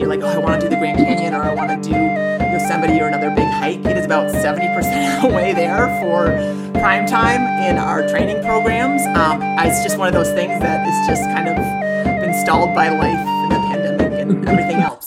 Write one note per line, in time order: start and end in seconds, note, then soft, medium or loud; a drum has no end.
0.00 0.47 G2 medium
0.00 0.46 D3 medium
0.00 0.22 G4 medium
0.22 0.45 D5 medium
0.46 4.34 G2 medium
0.46 4.34 D3 medium
0.46 0.60 D#5 medium
0.46 frame drum medium
0.59 0.71 D5 medium
0.71 0.93 F5 medium
0.94 1.29 F5 medium
0.94 frame drum medium
1.31 1.37 G5 medium
1.43 1.55 D#5 medium
1.43 frame drum medium
1.56 1.60 F5 medium
1.56 1.64 G5 medium
1.63 1.67 F5 medium
1.63 frame drum soft
1.68 1.74 G5 medium
1.91 2.18 F5 medium
1.91 frame drum medium
2.16 2.39 D#5 medium
2.39 2.66 F5 medium
2.39 frame drum medium
2.64 2.91 G5 medium
2.64 frame drum soft
2.88 3.26 F5 medium
2.88 frame drum medium
3.25 3.37 G5 medium
3.37 3.59 A5 loud
3.37 frame drum loud
3.62 3.68 G5 medium
3.85 4.08 D#5 medium
3.85 frame drum medium
4.09 4.32 D5 medium
4.33 8.20 G2 medium
4.33 8.21 D3 medium
4.33 4.48 D#5 medium
4.33 frame drum medium
4.46 4.57 D5 medium
4.57 4.80 F5 medium
4.57 frame drum soft
4.81 5.20 F5 medium
4.81 frame drum medium
5.19 5.30 G5 medium
5.29 5.44 D#5 medium
5.29 frame drum medium
5.43 5.53 F5 medium
5.53 5.60 G5 medium
5.53 frame drum soft
5.59 5.67 F5 medium
5.66 5.80 G5 medium
5.78 6.04 F5 medium
5.78 frame drum medium
6.02 6.28 D5 medium
6.26 6.40 D#5 medium
6.26 frame drum medium
6.38 6.50 D5 medium
6.75 7.09 F5 medium
6.75 frame drum medium
7.11 7.22 G5 medium
7.22 7.91 G5 loud
7.22 frame drum medium
7.47 frame drum soft
7.70 frame drum medium
7.95 8.22 D5 medium
7.95 frame drum soft
8.19 12.05 G2 medium
8.19 12.05 D3 medium
8.19 8.28 D5 medium
8.19 8.24 D#5 medium
8.19 frame drum medium
8.27 8.34 D#5 medium
8.32 8.43 D5 medium
8.43 8.66 F5 medium
8.43 frame drum soft
8.67 9.07 F5 medium
8.67 frame drum medium
9.06 9.17 G5 medium
9.16 9.28 D#5 medium
9.16 frame drum medium
9.30 9.35 F5 medium
9.40 9.67 G5 medium
9.40 frame drum soft
9.64 9.88 F5 medium
9.64 frame drum medium
9.89 9.95 D#5 medium
10.13 10.47 D5 medium
10.13 frame drum medium
10.36 frame drum soft
10.48 10.60 F5 medium
10.61 10.86 G5 medium
10.61 frame drum medium
10.85 11.10 A5 medium
11.08 11.17 G5 medium
11.08 frame drum medium
11.15 11.24 F5 medium
11.22 11.46 G5 medium
11.45 11.58 F5 medium
11.57 11.83 G5 medium
11.57 frame drum medium
11.82 12.05 D#5 medium
12.05 14.88 G2 medium
12.05 14.88 D3 medium
12.05 12.19 F5 medium
12.05 frame drum medium
12.17 12.30 D#5 medium
12.29 12.52 F5 medium
12.29 frame drum soft
12.53 12.78 F5 medium
12.53 frame drum medium
12.77 13.04 G5 loud
13.02 13.15 A5 loud
13.02 frame drum medium
13.14 13.25 G5 medium
13.26 13.48 A#5 loud
13.26 frame drum soft
13.50 13.75 A#5 loud
13.50 frame drum medium
13.74 13.98 D5 medium
13.99 14.10 D#5 medium
13.99 frame drum loud
14.11 14.22 D5 medium
14.23 frame drum soft
14.47 14.70 F5 medium
14.47 frame drum medium
14.72 14.88 G5 loud